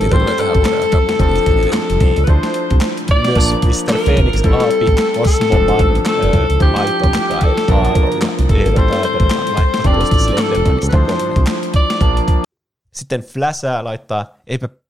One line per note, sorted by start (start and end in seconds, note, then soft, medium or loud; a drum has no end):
0.00 0.08 G#1 medium
0.00 0.14 F3 medium
0.00 0.13 A#3 medium
0.00 0.13 D4 medium
0.00 0.14 A4 loud
0.00 0.13 A5 medium
0.00 closed hi-hat medium
0.11 0.23 A1 loud
0.11 1.10 G3 medium
0.11 1.10 C4 medium
0.11 1.10 E4 medium
0.11 1.10 A4 medium
0.11 0.41 C5 loud
0.11 kick loud
0.11 closed hi-hat medium
0.28 snare medium
0.28 closed hi-hat medium
0.38 1.20 A4 loud
0.38 closed hi-hat medium
0.55 0.62 A1 medium
0.55 kick medium
0.55 closed hi-hat soft
0.65 snare loud
0.65 clap medium
0.65 closed hi-hat medium
0.82 closed hi-hat medium
0.92 kick loud
0.92 closed hi-hat medium
1.09 snare medium
1.09 closed hi-hat medium
1.19 1.38 F1 loud
1.19 2.18 F3 medium
1.19 2.18 C4 medium
1.19 2.18 D4 medium
1.19 2.18 A4 medium
1.19 1.66 A4 loud
1.19 kick medium
1.19 closed hi-hat medium
1.35 closed hi-hat soft
1.46 1.65 A1 medium
1.46 kick medium
1.46 closed hi-hat medium
1.63 closed hi-hat soft
1.70 1.77 G#4 medium
1.70 snare loud
1.70 clap medium
1.70 closed hi-hat medium
1.75 2.25 A4 medium
1.90 1.97 F1 medium
1.90 closed hi-hat medium
2.00 2.12 C2 loud
2.00 kick medium
2.00 closed hi-hat medium
2.16 2.24 C#2 medium
2.16 closed hi-hat medium
2.24 2.39 D2 loud
2.24 3.26 F3 medium
2.24 2.31 B4 medium
2.24 kick loud
2.24 closed hi-hat medium
2.28 3.26 D4 medium
2.28 3.26 E4 medium
2.28 3.27 C5 medium
2.28 2.83 C5 medium
2.43 snare medium
2.43 closed hi-hat medium
2.54 closed hi-hat medium
2.70 2.78 C2 medium
2.70 kick medium
2.70 closed hi-hat soft
2.81 snare loud
2.81 clap medium
2.81 closed hi-hat medium
2.97 closed hi-hat medium
3.08 3.60 D5 loud
3.08 kick medium
3.08 closed hi-hat medium
3.25 snare medium
3.25 closed hi-hat medium
3.35 3.55 A#1 loud
3.35 4.34 F3 medium
3.35 4.34 A#3 medium
3.35 4.35 D4 medium
3.35 4.35 A5 medium
3.35 kick medium
3.35 closed hi-hat medium
3.52 closed hi-hat soft
3.62 kick medium
3.62 closed hi-hat medium
3.79 closed hi-hat soft
3.89 4.48 A#4 loud
3.89 snare loud
3.89 clap loud
3.89 closed hi-hat medium
4.06 4.14 C2 medium
4.06 closed hi-hat medium
4.17 4.28 G1 loud
4.17 kick medium
4.17 closed hi-hat medium
4.33 4.41 G#1 medium
4.33 closed hi-hat medium
4.44 4.55 A1 loud
4.44 5.42 G3 medium
4.44 5.42 C4 medium
4.44 5.43 E4 medium
4.44 5.43 A4 medium
4.44 5.26 A4 loud
4.44 kick loud
4.44 closed hi-hat medium
4.60 snare medium
4.60 closed hi-hat medium
4.71 closed hi-hat medium
4.87 4.95 A1 medium
4.87 kick medium
4.87 closed hi-hat soft
4.98 snare loud
4.98 clap medium
4.98 closed hi-hat medium
5.14 closed hi-hat medium
5.25 6.03 A4 loud
5.25 kick loud
5.25 closed hi-hat medium
5.41 snare medium
5.41 closed hi-hat soft
5.52 5.71 F1 medium
5.52 6.50 F3 medium
5.52 6.51 C4 medium
5.52 6.51 D4 medium
5.52 6.51 A4 medium
5.52 kick medium
5.52 closed hi-hat medium
5.68 closed hi-hat soft
5.79 5.98 A1 loud
5.79 kick loud
5.79 closed hi-hat medium
5.95 closed hi-hat soft
6.06 6.57 A4 loud
6.06 snare loud
6.06 clap loud
6.06 closed hi-hat medium
6.22 6.30 F1 medium
6.22 closed hi-hat medium
6.33 6.45 C2 loud
6.33 kick medium
6.33 closed hi-hat medium
6.50 6.57 C#2 medium
6.50 closed hi-hat medium
6.60 6.72 D2 loud
6.60 7.58 F3 medium
6.60 7.58 D4 medium
6.60 7.59 E4 medium
6.60 7.45 G4 loud
6.60 7.59 C5 medium
6.60 kick loud
6.60 closed hi-hat medium
6.76 snare medium
6.76 closed hi-hat medium
6.87 closed hi-hat medium
7.04 7.11 C2 medium
7.04 kick medium
7.04 closed hi-hat soft
7.14 snare loud
7.14 clap medium
7.14 closed hi-hat medium
7.31 closed hi-hat medium
7.41 7.72 A4 medium
7.41 kick medium
7.41 closed hi-hat medium
7.58 snare medium
7.58 closed hi-hat medium
7.68 7.87 A#1 loud
7.68 8.67 F3 medium
7.68 8.67 A#3 medium
7.68 8.67 D4 medium
7.68 8.23 A#4 medium
7.68 8.67 A5 medium
7.68 kick medium
7.68 closed hi-hat medium
7.85 closed hi-hat soft
7.95 kick loud
7.95 closed hi-hat medium
8.12 closed hi-hat soft
8.22 snare loud
8.22 clap loud
8.22 closed hi-hat medium
8.39 8.46 C2 medium
8.39 closed hi-hat medium
8.49 8.61 G1 loud
8.49 8.79 A4 medium
8.49 kick medium
8.49 closed hi-hat medium
8.65 8.73 G#1 medium
8.65 closed hi-hat medium
8.76 8.88 A1 medium
8.76 9.75 G3 medium
8.76 9.75 C4 medium
8.76 9.75 E4 medium
8.76 9.75 A4 medium
8.76 9.04 C5 loud
8.76 kick loud
8.76 closed hi-hat medium
8.93 snare medium
8.93 closed hi-hat medium
9.03 9.88 C5 loud
9.03 closed hi-hat medium
9.20 9.27 A1 medium
9.20 kick medium
9.20 closed hi-hat soft
9.30 snare loud
9.30 clap medium
9.30 closed hi-hat medium
9.47 closed hi-hat medium
9.57 kick medium
9.57 closed hi-hat medium
9.74 snare medium
9.74 closed hi-hat medium
9.84 10.03 F1 medium
9.84 10.83 F3 medium
9.84 10.83 C4 medium
9.84 10.83 D4 medium
9.84 9.93 G4 medium
9.84 10.42 D5 loud
9.84 kick medium
9.84 closed hi-hat medium
9.92 10.87 A4 medium
10.01 closed hi-hat medium
10.11 10.30 A1 medium
10.11 kick medium
10.11 closed hi-hat medium
10.28 closed hi-hat soft
10.38 10.88 A4 medium
10.38 snare loud
10.38 clap medium
10.38 closed hi-hat medium
10.55 10.62 F1 medium
10.55 closed hi-hat medium
10.66 10.77 C2 loud
10.66 kick medium
10.66 closed hi-hat medium
10.82 10.89 C#2 medium
10.82 closed hi-hat medium
10.89 11.04 D2 medium
10.89 11.91 F3 medium
10.89 11.91 D4 medium
10.89 10.96 B4 medium
10.89 kick loud
10.89 closed hi-hat medium
10.93 11.91 E4 medium
10.93 11.92 C5 medium
10.93 11.48 C5 loud
11.09 snare medium
11.09 closed hi-hat medium
11.19 closed hi-hat medium
11.36 11.44 C2 medium
11.36 kick medium
11.36 closed hi-hat soft
11.47 snare loud
11.47 clap medium
11.47 closed hi-hat medium
11.63 closed hi-hat medium
11.74 12.25 D5 loud
11.74 kick loud
11.74 closed hi-hat medium
11.90 snare medium
11.90 closed hi-hat medium
12.01 12.20 A#1 loud
12.01 12.45 F3 medium
12.01 12.45 A#3 medium
12.01 12.45 D4 medium
12.01 12.45 A5 medium
12.01 kick medium
12.01 closed hi-hat medium
12.17 closed hi-hat soft
12.28 kick medium
12.28 closed hi-hat medium